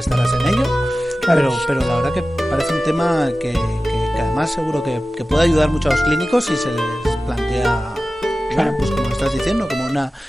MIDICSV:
0, 0, Header, 1, 4, 480
1, 0, Start_track
1, 0, Tempo, 581395
1, 62, Time_signature, 3, 2, 24, 8
1, 8213, End_track
2, 0, Start_track
2, 0, Title_t, "Mandolin"
2, 0, Program_c, 0, 25
2, 95, Note_on_c, 0, 75, 91
2, 131, Note_off_c, 0, 75, 0
2, 141, Note_on_c, 0, 75, 64
2, 196, Note_off_c, 0, 75, 0
2, 204, Note_on_c, 0, 75, 76
2, 257, Note_off_c, 0, 75, 0
2, 267, Note_on_c, 0, 75, 68
2, 320, Note_off_c, 0, 75, 0
2, 330, Note_on_c, 0, 75, 77
2, 371, Note_off_c, 0, 75, 0
2, 380, Note_on_c, 0, 75, 79
2, 424, Note_off_c, 0, 75, 0
2, 434, Note_on_c, 0, 75, 85
2, 467, Note_off_c, 0, 75, 0
2, 470, Note_on_c, 0, 73, 63
2, 528, Note_off_c, 0, 73, 0
2, 531, Note_on_c, 0, 71, 95
2, 980, Note_off_c, 0, 71, 0
2, 1013, Note_on_c, 0, 70, 90
2, 1461, Note_off_c, 0, 70, 0
2, 1490, Note_on_c, 0, 73, 73
2, 1965, Note_off_c, 0, 73, 0
2, 1968, Note_on_c, 0, 74, 91
2, 2148, Note_on_c, 0, 76, 75
2, 2149, Note_off_c, 0, 74, 0
2, 2218, Note_off_c, 0, 76, 0
2, 2220, Note_on_c, 0, 74, 99
2, 2894, Note_off_c, 0, 74, 0
2, 2929, Note_on_c, 0, 73, 71
2, 2998, Note_off_c, 0, 73, 0
2, 3176, Note_on_c, 0, 69, 64
2, 4111, Note_off_c, 0, 69, 0
2, 4386, Note_on_c, 0, 72, 62
2, 4831, Note_off_c, 0, 72, 0
2, 4875, Note_on_c, 0, 77, 87
2, 5119, Note_on_c, 0, 75, 70
2, 5129, Note_off_c, 0, 77, 0
2, 5338, Note_off_c, 0, 75, 0
2, 5341, Note_on_c, 0, 74, 82
2, 5577, Note_off_c, 0, 74, 0
2, 5596, Note_on_c, 0, 72, 68
2, 5808, Note_off_c, 0, 72, 0
2, 5820, Note_on_c, 0, 69, 60
2, 5889, Note_off_c, 0, 69, 0
2, 6088, Note_on_c, 0, 67, 62
2, 6295, Note_off_c, 0, 67, 0
2, 6314, Note_on_c, 0, 70, 90
2, 6381, Note_off_c, 0, 70, 0
2, 6572, Note_on_c, 0, 69, 68
2, 6778, Note_off_c, 0, 69, 0
2, 6792, Note_on_c, 0, 69, 76
2, 7282, Note_on_c, 0, 73, 73
2, 7283, Note_off_c, 0, 69, 0
2, 7341, Note_off_c, 0, 73, 0
2, 7356, Note_on_c, 0, 73, 58
2, 7397, Note_off_c, 0, 73, 0
2, 7407, Note_on_c, 0, 73, 76
2, 7457, Note_off_c, 0, 73, 0
2, 7467, Note_on_c, 0, 73, 72
2, 7509, Note_off_c, 0, 73, 0
2, 7519, Note_on_c, 0, 73, 64
2, 7577, Note_off_c, 0, 73, 0
2, 7587, Note_on_c, 0, 73, 72
2, 7633, Note_off_c, 0, 73, 0
2, 7643, Note_on_c, 0, 73, 67
2, 7704, Note_off_c, 0, 73, 0
2, 7756, Note_on_c, 0, 74, 91
2, 7984, Note_off_c, 0, 74, 0
2, 8009, Note_on_c, 0, 76, 85
2, 8155, Note_off_c, 0, 76, 0
2, 8164, Note_on_c, 0, 76, 55
2, 8213, Note_off_c, 0, 76, 0
2, 8213, End_track
3, 0, Start_track
3, 0, Title_t, "Nylon-string guitar"
3, 0, Program_c, 1, 24
3, 63, Note_on_c, 1, 59, 65
3, 526, Note_off_c, 1, 59, 0
3, 544, Note_on_c, 1, 66, 56
3, 547, Note_on_c, 1, 71, 47
3, 552, Note_on_c, 1, 75, 55
3, 924, Note_off_c, 1, 66, 0
3, 927, Note_off_c, 1, 71, 0
3, 928, Note_off_c, 1, 75, 0
3, 1010, Note_on_c, 1, 66, 43
3, 1016, Note_on_c, 1, 59, 41
3, 1019, Note_on_c, 1, 75, 51
3, 1397, Note_off_c, 1, 66, 0
3, 1399, Note_off_c, 1, 59, 0
3, 1402, Note_off_c, 1, 75, 0
3, 1492, Note_on_c, 1, 52, 63
3, 1959, Note_off_c, 1, 52, 0
3, 1971, Note_on_c, 1, 64, 48
3, 1974, Note_on_c, 1, 67, 42
3, 1980, Note_on_c, 1, 71, 56
3, 2355, Note_off_c, 1, 64, 0
3, 2357, Note_off_c, 1, 67, 0
3, 2361, Note_off_c, 1, 71, 0
3, 2452, Note_on_c, 1, 67, 45
3, 2454, Note_on_c, 1, 64, 51
3, 2460, Note_on_c, 1, 71, 55
3, 2834, Note_off_c, 1, 64, 0
3, 2835, Note_off_c, 1, 67, 0
3, 2839, Note_off_c, 1, 71, 0
3, 2935, Note_on_c, 1, 57, 66
3, 3398, Note_off_c, 1, 57, 0
3, 3411, Note_on_c, 1, 64, 54
3, 3415, Note_on_c, 1, 69, 41
3, 3416, Note_on_c, 1, 73, 51
3, 3797, Note_off_c, 1, 64, 0
3, 3798, Note_off_c, 1, 69, 0
3, 3800, Note_off_c, 1, 73, 0
3, 3893, Note_on_c, 1, 64, 38
3, 3897, Note_on_c, 1, 69, 42
3, 3902, Note_on_c, 1, 73, 54
3, 4280, Note_off_c, 1, 64, 0
3, 4282, Note_off_c, 1, 69, 0
3, 4285, Note_off_c, 1, 73, 0
3, 4383, Note_on_c, 1, 53, 62
3, 4848, Note_off_c, 1, 53, 0
3, 4867, Note_on_c, 1, 63, 50
3, 4872, Note_on_c, 1, 65, 42
3, 4878, Note_on_c, 1, 69, 49
3, 5251, Note_off_c, 1, 63, 0
3, 5252, Note_off_c, 1, 65, 0
3, 5253, Note_off_c, 1, 69, 0
3, 5345, Note_on_c, 1, 63, 49
3, 5349, Note_on_c, 1, 65, 46
3, 5353, Note_on_c, 1, 69, 47
3, 5730, Note_off_c, 1, 63, 0
3, 5730, Note_off_c, 1, 65, 0
3, 5731, Note_off_c, 1, 69, 0
3, 5829, Note_on_c, 1, 58, 68
3, 6293, Note_off_c, 1, 58, 0
3, 6305, Note_on_c, 1, 67, 56
3, 6308, Note_on_c, 1, 70, 43
3, 6312, Note_on_c, 1, 74, 52
3, 6690, Note_off_c, 1, 67, 0
3, 6692, Note_off_c, 1, 70, 0
3, 6693, Note_off_c, 1, 74, 0
3, 6784, Note_on_c, 1, 67, 49
3, 6788, Note_on_c, 1, 58, 45
3, 6794, Note_on_c, 1, 74, 51
3, 7168, Note_off_c, 1, 67, 0
3, 7171, Note_off_c, 1, 58, 0
3, 7174, Note_off_c, 1, 74, 0
3, 7262, Note_on_c, 1, 55, 67
3, 7727, Note_off_c, 1, 55, 0
3, 7735, Note_on_c, 1, 67, 52
3, 7740, Note_on_c, 1, 70, 43
3, 7744, Note_on_c, 1, 74, 60
3, 8121, Note_off_c, 1, 67, 0
3, 8124, Note_off_c, 1, 70, 0
3, 8126, Note_off_c, 1, 74, 0
3, 8213, End_track
4, 0, Start_track
4, 0, Title_t, "Upright bass"
4, 0, Program_c, 2, 32
4, 55, Note_on_c, 2, 35, 85
4, 679, Note_off_c, 2, 35, 0
4, 1484, Note_on_c, 2, 40, 82
4, 2110, Note_off_c, 2, 40, 0
4, 2930, Note_on_c, 2, 33, 90
4, 3555, Note_off_c, 2, 33, 0
4, 4382, Note_on_c, 2, 29, 78
4, 5007, Note_off_c, 2, 29, 0
4, 5821, Note_on_c, 2, 34, 78
4, 6448, Note_off_c, 2, 34, 0
4, 7256, Note_on_c, 2, 31, 71
4, 7880, Note_off_c, 2, 31, 0
4, 8213, End_track
0, 0, End_of_file